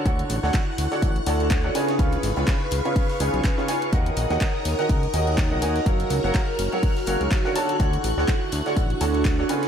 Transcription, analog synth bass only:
0.06 D2
0.30 A1
0.43 D2
0.78 D2
1.02 A1
1.27 D2
1.99 C#2
2.23 G#1
2.37 C#2
2.72 C#2
3.20 C#2
3.34 B1
3.93 D#2
4.17 A#1
4.30 D#2
4.65 D#2
4.89 C#2
5.14 D#2
5.51 A#1
5.62 D#2
5.86 F#1
6.10 C#2
6.24 F#1
6.59 F#1
7.07 F#1
7.21 C#2
7.80 D2
8.04 A1
8.18 D2
8.52 D2
8.77 A1
9.01 D2

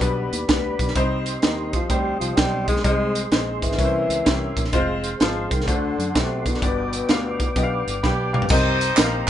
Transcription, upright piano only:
0.00 G3 B3 D4 B4
0.48 G3 B3 D4 B4
0.95 C3 G3 C4 D#4 C5
1.43 G3 C4 D#4 D#5
1.89 G3 C4 D#4 C5
2.37 G3 C4 D#4 C5
2.84 C3 G#3 C4 D#4 C5
3.31 G#3 C4 D#4 C5
3.78 C3 A#3 C#4 E4 B4
3.85 C5
4.25 A#3 C#4 E4 G4
4.72 G#3 C4 F4 C5
5.20 G3 C4 F4 C5
5.25 G#3
5.67 D3 A3 D4 F4 C5
5.74 F#4
6.14 A3 D4 F#4 D5
6.62 G2 B3 D4 G4 D5
7.09 B3 D4 G4 F5
7.56 B3 D4 G4 D#5
7.63 F5
8.03 F5 G5 B5
8.33 D5 F5 G5
8.49 C3 C4 D#4 G4 A#4 D#5
8.96 C4 D#4 G4 A#4 D#5
9.04 F5

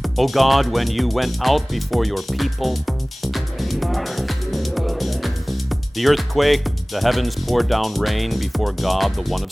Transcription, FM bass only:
0.04 A#1
0.40 A#1
0.75 C2
1.23 A#1
1.46 D2
1.70 G1
1.93 C2
2.29 C2
2.64 D2
2.88 C3
3.23 C2
3.35 C3
3.59 C2
3.70 G1
3.82 C2
4.18 C2
4.53 D2
5.00 C2
5.24 E2
5.48 C2
5.71 F1
6.07 F1
6.42 G1
6.66 F2
7.01 F1
7.13 F2
7.37 F1
7.48 F1
7.60 A#1
7.96 A#1
8.31 C2
8.78 A#1
9.02 D2
9.26 G1

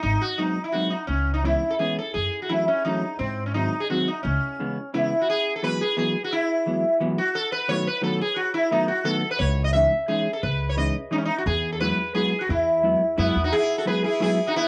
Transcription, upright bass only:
0.03 G#1
1.09 C#2
2.15 F#2
3.19 G#2
4.25 C#2
9.40 C#2
10.43 C#2
11.46 E2
12.49 E2
13.18 F#2
13.36 E2

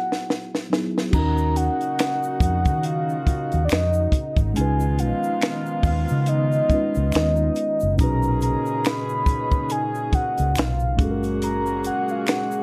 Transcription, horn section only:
1.12 A#2 F#3 D#4 F#4
4.55 B2 F3 G#3 F4
7.98 D#3 G#3 C#4 G#4
10.98 C#3 F#3 A#3 F#4

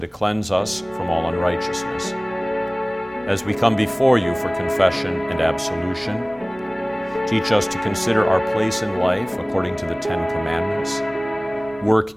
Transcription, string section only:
0.59 F#3 C#4 A4
3.48 C#3 G#3 E4
6.42 F#3 C#4 A4
9.33 C#3 G#3 E4

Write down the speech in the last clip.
to cleanse us from all unrighteousness. As we come before you for confession and absolution, teach us to consider our place in life according to the Ten Commandments. Work